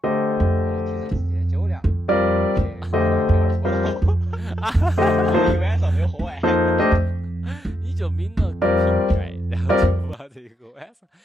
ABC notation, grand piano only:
X:1
M:4/4
L:1/8
Q:"Swing" 1/4=165
K:Bb
V:1 name="Grand piano"
[D,A,Gce]4- [D,A,Gce] z3 | z3 [G,CFBd]3 z2 | [D,A,Gce]3 z [G,CFBc] z3 | z3 [D,A,Gce]2 [F,B,EAc] z2 |
z3 [F,B,EAc]2 [A,DGce] z2 | z6 z [G,CFBd]- | [G,CFBd]2 z3 [G,CFBd] z2 |]